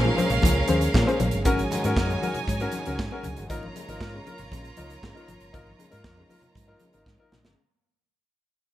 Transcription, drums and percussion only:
0.05 muted conga soft
0.18 closed hi-hat medium
0.18 high conga loud
0.30 closed hi-hat soft
0.30 low conga medium
0.42 kick loud
0.42 closed hi-hat loud
0.42 muted conga soft
0.42 high conga medium
0.68 closed hi-hat medium
0.68 high conga medium
0.81 closed hi-hat soft
0.94 kick loud
0.94 snare loud
0.94 muted conga soft
1.08 closed hi-hat soft
1.20 closed hi-hat medium
1.20 high conga medium
1.20 low conga medium
1.31 closed hi-hat soft
1.45 kick loud
1.45 closed hi-hat medium
1.58 closed hi-hat soft
1.58 high conga medium
1.71 closed hi-hat medium
1.71 high conga medium
1.84 closed hi-hat soft
1.96 kick loud
1.96 snare loud
2.10 closed hi-hat soft
2.23 closed hi-hat medium
2.23 high conga medium
2.34 closed hi-hat soft
2.34 low conga medium
2.48 kick loud
2.48 closed hi-hat medium
2.48 high conga medium
2.60 closed hi-hat soft
2.60 muted conga soft
2.72 closed hi-hat medium
2.72 high conga medium
2.85 closed hi-hat soft
2.98 kick loud
2.98 snare loud
2.98 muted conga soft
3.11 muted conga soft
3.23 closed hi-hat medium
3.23 high conga medium
3.23 low conga medium
3.37 closed hi-hat soft
3.50 kick loud
3.50 closed hi-hat medium
3.63 muted conga soft
3.63 high conga medium
3.76 closed hi-hat medium
3.76 high conga medium
3.89 closed hi-hat soft
4.00 kick loud
4.00 snare loud
4.00 muted conga soft
4.13 muted conga soft
4.27 closed hi-hat medium
4.27 high conga medium
4.38 closed hi-hat soft
4.38 low conga medium
4.52 kick loud
4.52 closed hi-hat medium
4.52 high conga medium
4.64 closed hi-hat soft
4.64 muted conga soft
4.77 closed hi-hat medium
4.77 high conga medium
4.90 closed hi-hat medium
5.03 kick loud
5.03 snare loud
5.15 closed hi-hat soft
5.15 muted conga soft
5.28 closed hi-hat medium
5.28 high conga medium
5.28 low conga medium
5.40 closed hi-hat soft
5.54 kick loud
5.54 closed hi-hat medium
5.54 muted conga soft
5.54 low conga medium
5.67 muted conga soft
5.67 high conga medium
5.79 closed hi-hat medium
5.79 high conga medium
5.92 closed hi-hat soft
6.04 kick loud
6.04 snare loud
6.04 muted conga soft
6.17 muted conga soft
6.30 open hi-hat medium
6.30 high conga medium
6.42 closed hi-hat soft
6.42 low conga medium
6.55 kick loud
6.55 closed hi-hat medium
6.55 muted conga soft
6.55 high conga medium
6.68 muted conga soft
6.79 closed hi-hat medium
6.79 high conga medium
6.93 closed hi-hat soft
7.06 kick loud
7.06 snare medium
7.18 muted conga soft
7.32 snare medium
7.32 high conga medium
7.32 low conga medium
7.45 snare loud

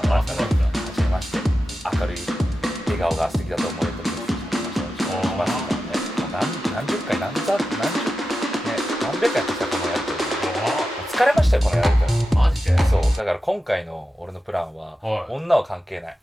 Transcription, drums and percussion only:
0.04 kick loud
0.04 snare medium
0.04 closed hi-hat medium
0.27 open hi-hat loud
0.39 cross-stick medium
0.39 snare medium
0.39 closed hi-hat soft
0.51 kick loud
0.51 closed hi-hat medium
0.63 closed hi-hat soft
0.75 snare medium
0.75 open hi-hat loud
0.86 closed hi-hat soft
0.98 kick loud
0.98 snare medium
0.98 closed hi-hat medium
1.22 open hi-hat loud
1.34 snare medium
1.34 closed hi-hat medium
1.45 kick loud
1.45 closed hi-hat medium
1.69 open hi-hat loud
1.81 closed hi-hat medium
1.93 kick loud
1.93 snare medium
1.93 closed hi-hat medium
2.16 open hi-hat loud
2.28 cross-stick medium
2.28 snare medium
2.28 closed hi-hat soft
2.40 kick loud
2.40 closed hi-hat medium
2.52 closed hi-hat soft
2.64 cross-stick medium
2.64 snare medium
2.64 open hi-hat loud
2.75 closed hi-hat soft
2.87 kick loud
2.87 snare medium
2.87 closed hi-hat medium
3.11 kick medium
3.11 open hi-hat loud
3.23 closed hi-hat soft
3.34 kick loud
3.34 closed hi-hat medium
3.58 snare medium
3.58 open hi-hat loud
3.70 closed hi-hat soft
3.82 kick loud
3.82 snare medium
3.82 closed hi-hat medium
4.05 snare medium
4.05 open hi-hat loud
4.17 closed hi-hat medium
4.29 kick loud
4.29 snare medium
4.29 closed hi-hat medium
4.41 closed hi-hat soft
4.53 snare medium
4.53 open hi-hat loud
4.64 closed hi-hat soft
4.76 kick loud
4.76 snare medium
4.76 closed hi-hat medium
5.00 snare medium
5.00 open hi-hat loud
5.12 closed hi-hat soft
5.23 kick loud
5.23 snare medium
5.23 closed hi-hat medium
5.47 snare medium
5.47 open hi-hat loud
5.59 closed hi-hat medium
5.71 kick loud
5.71 snare medium
5.71 closed hi-hat medium
5.94 snare medium
5.94 open hi-hat loud
6.06 closed hi-hat medium
6.18 kick loud
6.18 snare medium
6.18 closed hi-hat medium
6.30 closed hi-hat soft
6.42 snare medium
6.42 open hi-hat loud
6.53 closed hi-hat medium
6.65 kick loud
6.65 snare medium
6.65 closed hi-hat medium
6.89 kick medium
6.89 snare medium
6.89 open hi-hat loud
7.01 closed hi-hat medium
7.12 kick loud
7.12 snare medium
7.12 closed hi-hat medium
7.36 snare medium
7.36 open hi-hat loud
7.48 closed hi-hat medium
7.60 kick loud
7.60 snare medium
7.60 closed hi-hat medium
7.71 snare medium
7.83 snare loud
7.83 open hi-hat loud
7.95 snare medium
7.95 closed hi-hat medium
8.07 kick loud
8.07 snare medium
8.07 closed hi-hat medium
8.19 snare medium
8.19 closed hi-hat soft
8.30 snare loud
8.30 open hi-hat loud
8.42 snare medium
8.42 closed hi-hat medium
8.54 kick loud
8.54 snare loud
8.54 closed hi-hat medium
8.66 snare medium
8.78 snare loud
8.78 open hi-hat loud
8.90 snare medium
8.90 closed hi-hat medium
9.01 kick loud
9.01 snare loud
9.01 closed hi-hat medium
9.13 snare medium
9.25 snare loud
9.25 open hi-hat loud
9.37 snare medium
9.37 closed hi-hat medium
9.49 kick loud
9.49 snare loud
9.49 closed hi-hat medium
9.61 snare medium
9.61 closed hi-hat soft
9.72 snare loud
9.72 open hi-hat loud
9.84 snare medium
9.84 closed hi-hat medium
9.96 kick loud
9.96 snare loud
9.96 closed hi-hat medium
10.08 snare medium
10.08 closed hi-hat soft
10.20 snare loud
10.20 open hi-hat loud
10.31 snare medium
10.31 closed hi-hat medium
10.43 kick loud
10.43 snare loud
10.43 closed hi-hat medium
10.55 snare medium
10.55 closed hi-hat soft
10.67 kick medium
10.67 snare loud
10.67 open hi-hat loud
10.79 snare medium
10.79 closed hi-hat medium
11.14 snare loud
11.38 kick loud
11.38 closed hi-hat medium
11.49 closed hi-hat soft
11.61 open hi-hat loud
11.73 cross-stick medium
11.73 closed hi-hat medium
11.85 kick loud
11.85 clap loud
11.85 closed hi-hat medium
12.09 open hi-hat loud
12.20 closed hi-hat medium
12.32 kick loud
12.32 closed hi-hat medium
12.44 closed hi-hat soft
12.56 open hi-hat loud
12.68 closed hi-hat medium
12.79 kick loud
12.79 clap loud
12.79 closed hi-hat medium
13.03 open hi-hat loud
13.15 closed hi-hat medium

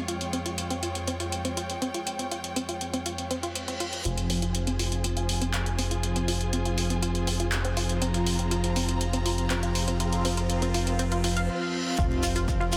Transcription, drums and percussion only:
0.08 closed hi-hat medium
0.21 closed hi-hat soft
0.33 closed hi-hat medium
0.46 closed hi-hat soft
0.58 closed hi-hat medium
0.70 closed hi-hat soft
0.83 closed hi-hat medium
0.95 closed hi-hat soft
1.08 closed hi-hat medium
1.20 closed hi-hat soft
1.32 closed hi-hat medium
1.45 closed hi-hat soft
1.57 closed hi-hat medium
1.70 closed hi-hat soft
1.82 closed hi-hat medium
1.94 closed hi-hat soft
2.07 closed hi-hat medium
2.19 closed hi-hat soft
2.31 closed hi-hat medium
2.44 closed hi-hat soft
2.56 closed hi-hat medium
2.69 closed hi-hat soft
2.81 closed hi-hat medium
2.94 closed hi-hat soft
3.06 closed hi-hat medium
3.18 closed hi-hat soft
3.31 closed hi-hat medium
3.43 closed hi-hat soft
3.55 closed hi-hat medium
3.68 closed hi-hat soft
3.80 closed hi-hat medium
3.93 closed hi-hat soft
4.05 closed hi-hat medium
4.18 closed hi-hat soft
4.30 open hi-hat loud
4.42 closed hi-hat soft
4.55 closed hi-hat medium
4.67 closed hi-hat soft
4.79 open hi-hat medium
4.92 closed hi-hat soft
5.04 closed hi-hat medium
5.17 closed hi-hat soft
5.29 open hi-hat loud
5.42 closed hi-hat soft
5.54 clap loud
5.54 closed hi-hat medium
5.66 closed hi-hat soft
5.79 open hi-hat medium
5.91 closed hi-hat soft
6.03 closed hi-hat medium
6.16 closed hi-hat soft
6.28 open hi-hat loud
6.41 closed hi-hat soft
6.53 closed hi-hat medium
6.65 closed hi-hat soft
6.78 open hi-hat medium
6.90 closed hi-hat soft
7.03 closed hi-hat medium
7.15 closed hi-hat soft
7.27 open hi-hat loud
7.40 closed hi-hat soft
7.52 clap loud
7.52 closed hi-hat medium
7.65 closed hi-hat soft
7.77 open hi-hat medium
7.89 closed hi-hat soft
8.02 closed hi-hat medium
8.14 closed hi-hat soft
8.26 open hi-hat loud
8.39 closed hi-hat soft
8.51 closed hi-hat medium
8.64 closed hi-hat soft
8.76 open hi-hat loud
8.89 closed hi-hat soft
9.01 closed hi-hat medium
9.13 closed hi-hat soft
9.26 open hi-hat loud
9.38 closed hi-hat soft
9.50 clap loud
9.50 closed hi-hat medium
9.63 closed hi-hat soft
9.75 open hi-hat loud
9.88 closed hi-hat soft
10.00 closed hi-hat medium
10.13 closed hi-hat soft
10.25 open hi-hat loud
10.37 closed hi-hat soft
10.50 closed hi-hat medium
10.62 closed hi-hat soft
10.74 open hi-hat medium
10.87 closed hi-hat soft
10.99 closed hi-hat medium
11.12 closed hi-hat soft
11.24 open hi-hat loud
11.37 closed hi-hat soft
11.98 kick loud
11.98 closed hi-hat medium
11.98 shekere soft
12.11 closed hi-hat soft
12.23 open hi-hat loud
12.23 shekere loud
12.35 closed hi-hat soft
12.35 shekere soft
12.48 kick loud
12.48 closed hi-hat medium
12.48 shekere medium
12.61 closed hi-hat soft
12.72 open hi-hat loud
12.72 shekere loud

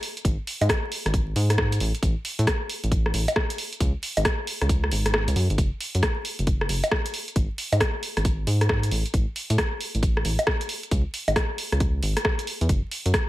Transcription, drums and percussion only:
0.03 open hi-hat medium
0.17 closed hi-hat soft
0.25 kick loud
0.25 closed hi-hat medium
0.47 open hi-hat loud
0.61 closed hi-hat medium
0.61 high bongo medium
0.69 kick loud
0.69 cross-stick loud
0.69 closed hi-hat medium
0.92 open hi-hat medium
1.06 cross-stick medium
1.06 closed hi-hat soft
1.14 kick loud
1.14 closed hi-hat medium
1.36 open hi-hat loud
1.50 cross-stick medium
1.50 closed hi-hat medium
1.58 kick loud
1.58 cross-stick loud
1.72 closed hi-hat medium
1.80 open hi-hat medium
1.95 closed hi-hat soft
2.03 kick loud
2.03 closed hi-hat medium
2.25 open hi-hat loud
2.39 closed hi-hat medium
2.47 kick loud
2.47 cross-stick loud
2.47 closed hi-hat medium
2.69 open hi-hat medium
2.84 closed hi-hat soft
2.92 kick loud
2.92 closed hi-hat medium
3.06 cross-stick medium
3.14 open hi-hat loud
3.28 closed hi-hat medium
3.28 high bongo medium
3.36 kick loud
3.36 cross-stick loud
3.50 closed hi-hat medium
3.58 open hi-hat medium
3.73 closed hi-hat soft
3.80 kick loud
3.80 closed hi-hat medium
4.03 open hi-hat loud
4.17 closed hi-hat medium
4.17 high bongo medium
4.25 kick loud
4.25 cross-stick loud
4.25 closed hi-hat medium
4.47 open hi-hat medium
4.61 cross-stick medium
4.61 closed hi-hat soft
4.69 kick loud
4.69 closed hi-hat medium
4.84 cross-stick medium
4.92 open hi-hat loud
5.06 cross-stick medium
5.06 closed hi-hat medium
5.14 cross-stick loud
5.28 closed hi-hat medium
5.36 open hi-hat medium
5.50 closed hi-hat soft
5.58 kick loud
5.58 closed hi-hat medium
5.81 open hi-hat loud
5.95 closed hi-hat medium
6.03 kick loud
6.03 cross-stick loud
6.03 closed hi-hat medium
6.25 open hi-hat medium
6.39 closed hi-hat soft
6.47 kick loud
6.47 closed hi-hat medium
6.61 cross-stick medium
6.69 open hi-hat loud
6.84 closed hi-hat medium
6.84 high bongo medium
6.91 kick loud
6.91 cross-stick loud
7.06 closed hi-hat medium
7.14 open hi-hat medium
7.28 closed hi-hat soft
7.36 kick loud
7.36 closed hi-hat medium
7.58 open hi-hat loud
7.72 closed hi-hat medium
7.72 high bongo medium
7.80 kick loud
7.80 cross-stick loud
7.80 closed hi-hat medium
8.03 open hi-hat medium
8.17 cross-stick medium
8.17 closed hi-hat soft
8.25 kick loud
8.25 closed hi-hat medium
8.47 open hi-hat loud
8.61 cross-stick medium
8.61 closed hi-hat medium
8.69 kick loud
8.69 cross-stick loud
8.83 closed hi-hat medium
8.91 open hi-hat medium
9.06 closed hi-hat soft
9.14 kick loud
9.14 closed hi-hat medium
9.36 open hi-hat loud
9.50 closed hi-hat medium
9.58 kick loud
9.58 cross-stick loud
9.58 closed hi-hat medium
9.81 open hi-hat medium
9.95 closed hi-hat soft
10.03 kick loud
10.03 closed hi-hat medium
10.17 cross-stick medium
10.25 open hi-hat loud
10.39 closed hi-hat medium
10.39 high bongo medium
10.47 kick loud
10.47 cross-stick loud
10.61 closed hi-hat medium
10.69 open hi-hat medium
10.83 closed hi-hat soft
10.91 kick loud
10.91 closed hi-hat medium
11.14 open hi-hat loud
11.28 closed hi-hat medium
11.28 high bongo medium
11.36 kick loud
11.36 cross-stick loud
11.36 closed hi-hat medium
11.58 open hi-hat medium
11.72 cross-stick medium
11.72 closed hi-hat soft
11.80 kick loud
11.80 closed hi-hat medium
12.03 open hi-hat loud
12.17 cross-stick medium
12.17 closed hi-hat medium
12.25 kick loud
12.25 cross-stick loud
12.39 closed hi-hat medium
12.47 open hi-hat medium
12.61 closed hi-hat soft
12.69 kick loud
12.69 closed hi-hat medium
12.91 open hi-hat medium
13.06 closed hi-hat medium
13.14 kick loud
13.14 cross-stick loud
13.14 closed hi-hat medium

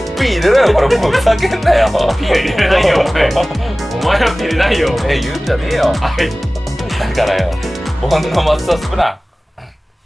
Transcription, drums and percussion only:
0.07 closed hi-hat medium
0.07 tambourine medium
0.18 kick loud
0.18 clap loud
0.18 closed hi-hat medium
0.18 tambourine medium
0.30 tambourine soft
0.42 open hi-hat loud
0.42 high conga medium
0.55 closed hi-hat medium
0.55 tambourine medium
0.66 kick loud
0.66 closed hi-hat medium
0.66 tambourine medium
0.79 closed hi-hat soft
0.79 tambourine soft
0.91 open hi-hat loud
1.03 closed hi-hat soft
1.03 tambourine medium
1.03 high conga medium
1.14 kick loud
1.14 clap loud
1.14 closed hi-hat medium
1.28 tambourine soft
1.39 open hi-hat loud
1.39 low conga medium
1.51 closed hi-hat soft
1.51 tambourine medium
1.63 kick loud
1.63 closed hi-hat medium
1.63 tambourine medium
1.63 high conga medium
1.75 clap soft
1.75 tambourine soft
1.87 open hi-hat loud
1.99 closed hi-hat soft
1.99 tambourine medium
2.11 kick loud
2.11 clap loud
2.11 closed hi-hat medium
2.23 tambourine soft
2.35 open hi-hat loud
2.35 high conga medium
2.47 closed hi-hat soft
2.47 tambourine medium
2.59 kick loud
2.59 closed hi-hat medium
2.59 tambourine medium
2.71 closed hi-hat soft
2.71 tambourine soft
2.83 open hi-hat loud
2.95 closed hi-hat soft
2.95 tambourine medium
2.95 high conga medium
3.07 kick loud
3.07 clap loud
3.07 closed hi-hat medium
3.07 tambourine medium
3.19 tambourine soft
3.31 open hi-hat loud
3.31 low conga medium
3.43 closed hi-hat soft
3.43 tambourine medium
3.55 kick loud
3.55 closed hi-hat medium
3.55 tambourine medium
3.55 high conga medium
3.68 tambourine soft
3.79 open hi-hat loud
3.91 closed hi-hat medium
3.91 tambourine medium
4.03 kick loud
4.03 clap loud
4.03 closed hi-hat medium
4.16 tambourine soft
4.27 open hi-hat loud
4.27 high conga medium
4.39 closed hi-hat soft
4.39 tambourine medium
4.51 kick loud
4.51 closed hi-hat medium
4.51 tambourine medium
4.63 closed hi-hat soft
4.63 tambourine soft
4.75 open hi-hat loud
4.87 closed hi-hat soft
4.87 tambourine medium
4.87 high conga medium
4.98 kick loud
4.98 clap loud
4.98 closed hi-hat medium
4.98 tambourine medium
5.11 tambourine soft
5.22 open hi-hat loud
5.22 low conga medium
5.35 closed hi-hat soft
5.35 tambourine medium
5.47 kick loud
5.47 closed hi-hat medium
5.47 tambourine medium
5.47 high conga medium
5.59 clap soft
5.59 tambourine soft
5.71 open hi-hat loud
5.83 closed hi-hat soft
5.83 tambourine medium
5.95 kick loud
5.95 clap loud
5.95 closed hi-hat medium
5.95 tambourine medium
6.08 tambourine soft
6.19 open hi-hat loud
6.19 high conga medium
6.31 closed hi-hat soft
6.31 tambourine medium
6.43 kick loud
6.43 closed hi-hat medium
6.43 tambourine medium
6.55 closed hi-hat soft
6.55 tambourine soft
6.67 open hi-hat loud
6.79 closed hi-hat medium
6.79 tambourine medium
6.79 high conga medium
6.91 kick loud
6.91 clap loud
6.91 closed hi-hat medium
6.91 tambourine medium
7.03 tambourine soft
7.15 open hi-hat loud
7.15 low conga loud
7.27 closed hi-hat medium
7.27 tambourine medium
7.38 kick loud
7.38 closed hi-hat medium
7.38 tambourine medium
7.38 high conga medium
7.52 tambourine soft
7.63 open hi-hat loud
7.75 closed hi-hat medium
7.75 tambourine medium
7.87 kick loud
7.87 clap loud
7.87 closed hi-hat medium
7.87 tambourine medium
8.00 tambourine soft
8.11 open hi-hat loud
8.11 high conga medium
8.23 closed hi-hat medium
8.23 tambourine medium
8.35 kick loud
8.35 closed hi-hat medium
8.35 tambourine medium
8.47 closed hi-hat soft
8.47 tambourine soft
8.59 open hi-hat loud
8.71 closed hi-hat medium
8.71 tambourine medium
8.71 high conga loud
8.83 kick loud
8.83 clap loud
8.83 closed hi-hat medium
8.96 tambourine soft

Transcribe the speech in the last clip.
ピー入れろよ、これもうふざけんなよ。ピーは入れないよお前お前はピー入れないよおめえ言うんじゃねえよ。はいだからよ、煩悩抹殺プラン。